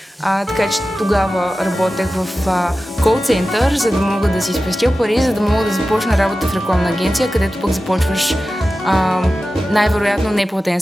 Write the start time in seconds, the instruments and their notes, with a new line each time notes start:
0.47 upright bass A1, steel-string acoustic guitar A2 E3 G3 C#4 E4, tenor saxophone A4
0.66 steel-string acoustic guitar G3 C#4 E4, muted upright bass stroke
0.79 upright bass A1, steel-string acoustic guitar E3 G3 C#4 E4
0.96 steel-string acoustic guitar C#4 E4, tenor saxophone G4, muted upright bass stroke
1.01 steel-string acoustic guitar G3
1.10 upright bass C#2, steel-string acoustic guitar A2 E3 G3 C#4 E4
1.27 steel-string acoustic guitar C#4 E4, tenor saxophone F#4, muted upright bass stroke
1.31 steel-string acoustic guitar G3
1.41 upright bass C#2, steel-string acoustic guitar E3 G3 C#4 E4
1.59 upright bass E2, steel-string acoustic guitar G3 C#4 E4, tenor saxophone E4
1.72 upright bass A1, steel-string acoustic guitar A2 E3 G3 C#4 E4, tenor saxophone C#4
1.91 upright bass E2, steel-string acoustic guitar G3 C#4 E4, tenor saxophone C#4
2.04 upright bass E2, steel-string acoustic guitar E3 G3 C#4 E4
2.22 steel-string acoustic guitar G3 C#4 E4, muted upright bass stroke
2.35 upright bass C#2, steel-string acoustic guitar A2 E3 G3 C#4 E4
2.54 steel-string acoustic guitar G3 C#4 E4
2.66 upright bass C#2, steel-string acoustic guitar E3 G3 C#4 E4
2.85 steel-string acoustic guitar G3 C#4 E4
2.98 upright bass A1, steel-string acoustic guitar A2 E3 G3 C#4 E4, tenor saxophone C#4, kick, ride
3.16 steel-string acoustic guitar G3 C#4 E4, muted upright bass stroke, ride
3.29 upright bass A1, steel-string acoustic guitar A2 E3 G3 C#4 E4, snare, ride
3.47 steel-string acoustic guitar G3 C#4 E4, tenor saxophone F#4, ride
3.59 upright bass C#2, steel-string acoustic guitar E3 G3 C#4 E4, tenor saxophone E4, kick, ride
3.77 steel-string acoustic guitar G3 C#4 E4, tenor saxophone F#4, ride
3.92 upright bass E2, steel-string acoustic guitar A2 E3 G3 C#4 E4, tenor saxophone G4, kick, snare, ride
4.09 steel-string acoustic guitar G3 C#4 E4, muted upright bass stroke, snare, ride
4.22 upright bass A1, steel-string acoustic guitar A2 E3 G3 C#4 E4, tenor saxophone E4, kick, ride
4.41 steel-string acoustic guitar G3 C#4 E4, tenor saxophone C#4, muted upright bass stroke, snare, ride
4.53 upright bass C#2, steel-string acoustic guitar A2 E3 G3 C#4 E4, tenor saxophone C#4, snare, ride
4.71 steel-string acoustic guitar G3 C#4 E4, ride
4.84 upright bass E2, steel-string acoustic guitar E3 G3 C#4 E4, kick, ride
5.02 steel-string acoustic guitar G3 C#4 E4, ride
5.15 upright bass G2, steel-string acoustic guitar A2 E3 G3 C#4 E4, kick, snare, ride
5.33 upright bass E2, steel-string acoustic guitar G3 C#4 E4, ride
5.46 upright bass A1, steel-string acoustic guitar A2 E3 G3 C#4 E4, tenor saxophone C#4, kick, ride
5.65 steel-string acoustic guitar G3 C#4 E4, muted upright bass stroke, ride
5.78 upright bass A1, steel-string acoustic guitar A2 E3 G3 C#4 E4, snare, ride
5.96 steel-string acoustic guitar G3 C#4 E4, tenor saxophone F#4, muted upright bass stroke, ride
6.09 upright bass C#2, steel-string acoustic guitar E3 G3 C#4 E4, tenor saxophone E4, kick, ride
6.28 steel-string acoustic guitar G3 C#4 E4, tenor saxophone F#4, ride
6.41 upright bass E2, steel-string acoustic guitar A2 E3 G3 C#4 E4, tenor saxophone G4, kick, snare, ride
6.59 steel-string acoustic guitar G3 C#4 E4, ride
6.72 upright bass A1, steel-string acoustic guitar A2 E3 G3 C#4 E4, tenor saxophone E4, kick, ride
6.91 steel-string acoustic guitar G3 C#4 E4, tenor saxophone C#4, muted upright bass stroke, snare, ride
7.04 upright bass C#2, steel-string acoustic guitar A2 E3 G3 C#4 E4, tenor saxophone C#4, snare, ride
7.22 steel-string acoustic guitar G3 C#4 E4, ride
7.35 upright bass E2, steel-string acoustic guitar E3 G3 C#4 E4, kick, ride
7.53 steel-string acoustic guitar G3 C#4 E4, snare, ride
7.66 upright bass G2, steel-string acoustic guitar A2 E3 G3 C#4 E4, kick, snare, ride
7.84 upright bass E2, steel-string acoustic guitar G3 C#4 E4, snare, ride
7.98 upright bass D2, steel-string acoustic guitar D3 A3 C4 F#4, tenor saxophone D4, kick, ride
8.16 steel-string acoustic guitar A3 C4 F#4, ride
8.29 upright bass D2, steel-string acoustic guitar D3 A3 C4 F#4, snare, ride
8.47 steel-string acoustic guitar A3 C4 F#4, tenor saxophone F#4, ride
8.60 upright bass F#2, steel-string acoustic guitar D3 A3 C4 F#4, tenor saxophone E4, kick, ride
8.79 steel-string acoustic guitar A3 C4 F#4, tenor saxophone F#4, muted upright bass stroke, ride
8.91 upright bass A2, steel-string acoustic guitar D3 A3 C4 F#4, tenor saxophone A4, kick, snare, ride
9.10 steel-string acoustic guitar A3 C4 F#4, muted upright bass stroke, ride
9.23 upright bass D2, steel-string acoustic guitar D3 A3 C4 F#4, tenor saxophone E4, kick, ride
9.41 steel-string acoustic guitar A3 C4 F#4, tenor saxophone D4, ride
9.54 upright bass F#2, steel-string acoustic guitar D3 A3 C4 F#4, tenor saxophone D4, snare, ride
9.73 steel-string acoustic guitar A3 C4 F#4, ride
9.86 upright bass A2, steel-string acoustic guitar D3 A3 C4 F#4, kick, ride
10.04 steel-string acoustic guitar A3 C4 F#4, muted upright bass stroke, snare, ride
10.17 upright bass C3, steel-string acoustic guitar D3 A3 C4 F#4, kick, snare, ride
10.35 upright bass A2, steel-string acoustic guitar C4 F#4, ride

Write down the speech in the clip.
А, така че тогава работех в кол-център, за да мога да си спестя пари, за да мога да започна работа в рекламна агенция, където пък започваш а, най-вероятно неплатен